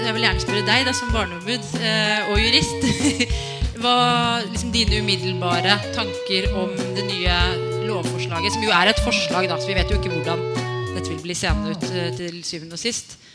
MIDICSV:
0, 0, Header, 1, 5, 480
1, 0, Start_track
1, 0, Tempo, 630252
1, 1797, Time_signature, 4, 2, 24, 8
1, 9285, End_track
2, 0, Start_track
2, 0, Title_t, "Electric slide guitar"
2, 0, Program_c, 0, 29
2, 4199, Note_on_c, 0, 78, 89
2, 4328, Note_off_c, 0, 78, 0
2, 4340, Note_on_c, 0, 75, 70
2, 4440, Note_off_c, 0, 75, 0
2, 4441, Note_on_c, 0, 73, 78
2, 4569, Note_off_c, 0, 73, 0
2, 4582, Note_on_c, 0, 71, 80
2, 5275, Note_off_c, 0, 71, 0
2, 5302, Note_on_c, 0, 71, 78
2, 5401, Note_off_c, 0, 71, 0
2, 5409, Note_on_c, 0, 68, 72
2, 5637, Note_off_c, 0, 68, 0
2, 5645, Note_on_c, 0, 69, 92
2, 6107, Note_off_c, 0, 69, 0
2, 6363, Note_on_c, 0, 83, 86
2, 6490, Note_off_c, 0, 83, 0
2, 6495, Note_on_c, 0, 81, 77
2, 6597, Note_off_c, 0, 81, 0
2, 6603, Note_on_c, 0, 78, 93
2, 6730, Note_off_c, 0, 78, 0
2, 6738, Note_on_c, 0, 74, 91
2, 7666, Note_off_c, 0, 74, 0
2, 7693, Note_on_c, 0, 71, 82
2, 7796, Note_off_c, 0, 71, 0
2, 7808, Note_on_c, 0, 69, 76
2, 8035, Note_off_c, 0, 69, 0
2, 8040, Note_on_c, 0, 66, 104
2, 8504, Note_off_c, 0, 66, 0
2, 9285, End_track
3, 0, Start_track
3, 0, Title_t, "Clean electric guitar"
3, 0, Program_c, 1, 27
3, 0, Note_on_c, 1, 69, 88
3, 338, Note_off_c, 1, 69, 0
3, 371, Note_on_c, 1, 71, 97
3, 606, Note_off_c, 1, 71, 0
3, 615, Note_on_c, 1, 71, 86
3, 1569, Note_on_c, 1, 68, 69
3, 1595, Note_off_c, 1, 71, 0
3, 1810, Note_off_c, 1, 68, 0
3, 1810, Note_on_c, 1, 70, 82
3, 3214, Note_off_c, 1, 70, 0
3, 9285, End_track
4, 0, Start_track
4, 0, Title_t, "Bass clarinet"
4, 0, Program_c, 2, 71
4, 0, Note_on_c, 2, 47, 78
4, 91, Note_off_c, 2, 47, 0
4, 114, Note_on_c, 2, 47, 79
4, 331, Note_off_c, 2, 47, 0
4, 354, Note_on_c, 2, 47, 95
4, 594, Note_on_c, 2, 42, 83
4, 605, Note_off_c, 2, 47, 0
4, 715, Note_off_c, 2, 42, 0
4, 832, Note_on_c, 2, 40, 90
4, 954, Note_off_c, 2, 40, 0
4, 969, Note_on_c, 2, 40, 35
4, 1023, Note_off_c, 2, 40, 0
4, 1074, Note_on_c, 2, 49, 77
4, 1314, Note_on_c, 2, 52, 82
4, 1326, Note_off_c, 2, 49, 0
4, 1567, Note_off_c, 2, 52, 0
4, 1794, Note_on_c, 2, 42, 80
4, 2012, Note_off_c, 2, 42, 0
4, 2034, Note_on_c, 2, 42, 77
4, 2252, Note_off_c, 2, 42, 0
4, 2274, Note_on_c, 2, 42, 86
4, 2515, Note_on_c, 2, 49, 84
4, 2526, Note_off_c, 2, 42, 0
4, 2733, Note_off_c, 2, 49, 0
4, 2887, Note_on_c, 2, 42, 34
4, 2941, Note_off_c, 2, 42, 0
4, 2995, Note_on_c, 2, 51, 70
4, 3234, Note_on_c, 2, 54, 79
4, 3246, Note_off_c, 2, 51, 0
4, 3686, Note_off_c, 2, 54, 0
4, 3714, Note_on_c, 2, 47, 89
4, 3932, Note_off_c, 2, 47, 0
4, 3955, Note_on_c, 2, 47, 89
4, 4172, Note_off_c, 2, 47, 0
4, 4194, Note_on_c, 2, 47, 99
4, 4437, Note_on_c, 2, 42, 84
4, 4448, Note_off_c, 2, 47, 0
4, 4654, Note_off_c, 2, 42, 0
4, 4810, Note_on_c, 2, 47, 35
4, 4864, Note_off_c, 2, 47, 0
4, 4916, Note_on_c, 2, 56, 78
4, 5154, Note_on_c, 2, 47, 87
4, 5166, Note_off_c, 2, 56, 0
4, 5407, Note_off_c, 2, 47, 0
4, 5637, Note_on_c, 2, 47, 90
4, 5854, Note_off_c, 2, 47, 0
4, 5877, Note_on_c, 2, 47, 88
4, 6094, Note_off_c, 2, 47, 0
4, 6115, Note_on_c, 2, 47, 94
4, 6358, Note_on_c, 2, 42, 86
4, 6369, Note_off_c, 2, 47, 0
4, 6574, Note_off_c, 2, 42, 0
4, 6731, Note_on_c, 2, 47, 38
4, 6785, Note_off_c, 2, 47, 0
4, 6838, Note_on_c, 2, 56, 80
4, 7080, Note_on_c, 2, 47, 84
4, 7091, Note_off_c, 2, 56, 0
4, 7528, Note_off_c, 2, 47, 0
4, 7555, Note_on_c, 2, 47, 93
4, 7772, Note_off_c, 2, 47, 0
4, 7798, Note_on_c, 2, 47, 87
4, 8014, Note_off_c, 2, 47, 0
4, 8035, Note_on_c, 2, 47, 95
4, 8274, Note_on_c, 2, 42, 86
4, 8286, Note_off_c, 2, 47, 0
4, 8492, Note_off_c, 2, 42, 0
4, 8646, Note_on_c, 2, 47, 36
4, 8701, Note_off_c, 2, 47, 0
4, 8755, Note_on_c, 2, 56, 87
4, 8991, Note_on_c, 2, 47, 97
4, 9003, Note_off_c, 2, 56, 0
4, 9245, Note_off_c, 2, 47, 0
4, 9285, End_track
5, 0, Start_track
5, 0, Title_t, "Drums"
5, 19, Note_on_c, 9, 38, 32
5, 95, Note_off_c, 9, 38, 0
5, 115, Note_on_c, 9, 42, 52
5, 191, Note_off_c, 9, 42, 0
5, 247, Note_on_c, 9, 36, 62
5, 323, Note_off_c, 9, 36, 0
5, 354, Note_on_c, 9, 42, 70
5, 366, Note_on_c, 9, 38, 97
5, 430, Note_off_c, 9, 42, 0
5, 442, Note_off_c, 9, 38, 0
5, 592, Note_on_c, 9, 42, 53
5, 669, Note_off_c, 9, 42, 0
5, 728, Note_on_c, 9, 42, 32
5, 804, Note_off_c, 9, 42, 0
5, 834, Note_on_c, 9, 36, 77
5, 834, Note_on_c, 9, 42, 76
5, 910, Note_off_c, 9, 36, 0
5, 910, Note_off_c, 9, 42, 0
5, 1073, Note_on_c, 9, 42, 55
5, 1149, Note_off_c, 9, 42, 0
5, 1313, Note_on_c, 9, 42, 74
5, 1325, Note_on_c, 9, 38, 99
5, 1389, Note_off_c, 9, 42, 0
5, 1401, Note_off_c, 9, 38, 0
5, 1554, Note_on_c, 9, 42, 58
5, 1630, Note_off_c, 9, 42, 0
5, 1685, Note_on_c, 9, 42, 34
5, 1762, Note_off_c, 9, 42, 0
5, 1793, Note_on_c, 9, 42, 77
5, 1794, Note_on_c, 9, 36, 96
5, 1869, Note_off_c, 9, 42, 0
5, 1870, Note_off_c, 9, 36, 0
5, 2036, Note_on_c, 9, 42, 55
5, 2112, Note_off_c, 9, 42, 0
5, 2167, Note_on_c, 9, 42, 35
5, 2244, Note_off_c, 9, 42, 0
5, 2273, Note_on_c, 9, 42, 76
5, 2285, Note_on_c, 9, 38, 101
5, 2349, Note_off_c, 9, 42, 0
5, 2361, Note_off_c, 9, 38, 0
5, 2514, Note_on_c, 9, 36, 72
5, 2514, Note_on_c, 9, 42, 59
5, 2590, Note_off_c, 9, 36, 0
5, 2590, Note_off_c, 9, 42, 0
5, 2753, Note_on_c, 9, 36, 76
5, 2764, Note_on_c, 9, 38, 55
5, 2829, Note_off_c, 9, 36, 0
5, 2840, Note_off_c, 9, 38, 0
5, 2897, Note_on_c, 9, 38, 48
5, 2974, Note_off_c, 9, 38, 0
5, 3124, Note_on_c, 9, 48, 61
5, 3200, Note_off_c, 9, 48, 0
5, 3229, Note_on_c, 9, 47, 68
5, 3305, Note_off_c, 9, 47, 0
5, 3470, Note_on_c, 9, 43, 82
5, 3547, Note_off_c, 9, 43, 0
5, 3601, Note_on_c, 9, 43, 69
5, 3677, Note_off_c, 9, 43, 0
5, 3712, Note_on_c, 9, 49, 91
5, 3713, Note_on_c, 9, 36, 97
5, 3789, Note_off_c, 9, 36, 0
5, 3789, Note_off_c, 9, 49, 0
5, 3953, Note_on_c, 9, 42, 52
5, 4029, Note_off_c, 9, 42, 0
5, 4194, Note_on_c, 9, 42, 76
5, 4206, Note_on_c, 9, 38, 101
5, 4270, Note_off_c, 9, 42, 0
5, 4282, Note_off_c, 9, 38, 0
5, 4436, Note_on_c, 9, 42, 58
5, 4512, Note_off_c, 9, 42, 0
5, 4676, Note_on_c, 9, 42, 78
5, 4752, Note_off_c, 9, 42, 0
5, 4916, Note_on_c, 9, 36, 79
5, 4916, Note_on_c, 9, 42, 57
5, 4992, Note_off_c, 9, 36, 0
5, 4992, Note_off_c, 9, 42, 0
5, 5157, Note_on_c, 9, 42, 75
5, 5170, Note_on_c, 9, 38, 107
5, 5233, Note_off_c, 9, 42, 0
5, 5246, Note_off_c, 9, 38, 0
5, 5400, Note_on_c, 9, 42, 59
5, 5476, Note_off_c, 9, 42, 0
5, 5530, Note_on_c, 9, 36, 80
5, 5607, Note_off_c, 9, 36, 0
5, 5637, Note_on_c, 9, 36, 94
5, 5637, Note_on_c, 9, 42, 75
5, 5713, Note_off_c, 9, 36, 0
5, 5713, Note_off_c, 9, 42, 0
5, 5878, Note_on_c, 9, 42, 64
5, 5954, Note_off_c, 9, 42, 0
5, 6117, Note_on_c, 9, 42, 80
5, 6129, Note_on_c, 9, 38, 104
5, 6193, Note_off_c, 9, 42, 0
5, 6205, Note_off_c, 9, 38, 0
5, 6362, Note_on_c, 9, 42, 64
5, 6438, Note_off_c, 9, 42, 0
5, 6598, Note_on_c, 9, 42, 89
5, 6674, Note_off_c, 9, 42, 0
5, 6837, Note_on_c, 9, 36, 78
5, 6837, Note_on_c, 9, 42, 62
5, 6913, Note_off_c, 9, 36, 0
5, 6913, Note_off_c, 9, 42, 0
5, 6984, Note_on_c, 9, 38, 35
5, 7060, Note_off_c, 9, 38, 0
5, 7076, Note_on_c, 9, 42, 80
5, 7088, Note_on_c, 9, 38, 104
5, 7152, Note_off_c, 9, 42, 0
5, 7164, Note_off_c, 9, 38, 0
5, 7316, Note_on_c, 9, 42, 60
5, 7392, Note_off_c, 9, 42, 0
5, 7449, Note_on_c, 9, 36, 77
5, 7525, Note_off_c, 9, 36, 0
5, 7554, Note_on_c, 9, 42, 77
5, 7556, Note_on_c, 9, 36, 97
5, 7630, Note_off_c, 9, 42, 0
5, 7632, Note_off_c, 9, 36, 0
5, 7797, Note_on_c, 9, 42, 56
5, 7874, Note_off_c, 9, 42, 0
5, 8035, Note_on_c, 9, 42, 76
5, 8048, Note_on_c, 9, 38, 105
5, 8112, Note_off_c, 9, 42, 0
5, 8124, Note_off_c, 9, 38, 0
5, 8276, Note_on_c, 9, 42, 58
5, 8352, Note_off_c, 9, 42, 0
5, 8516, Note_on_c, 9, 42, 77
5, 8592, Note_off_c, 9, 42, 0
5, 8753, Note_on_c, 9, 42, 60
5, 8754, Note_on_c, 9, 36, 83
5, 8830, Note_off_c, 9, 36, 0
5, 8830, Note_off_c, 9, 42, 0
5, 8993, Note_on_c, 9, 42, 81
5, 9006, Note_on_c, 9, 38, 103
5, 9070, Note_off_c, 9, 42, 0
5, 9082, Note_off_c, 9, 38, 0
5, 9235, Note_on_c, 9, 42, 58
5, 9285, Note_off_c, 9, 42, 0
5, 9285, End_track
0, 0, End_of_file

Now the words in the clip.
Jeg vil gjerne spørre deg da, som barneombud eh, og jurist. hva liksom dine umiddelbare tanker om det nye lovforslaget, som jo er et forslag, da, så vi vet jo ikke hvordan dette vil bli seende ut eh, til syvende og sist.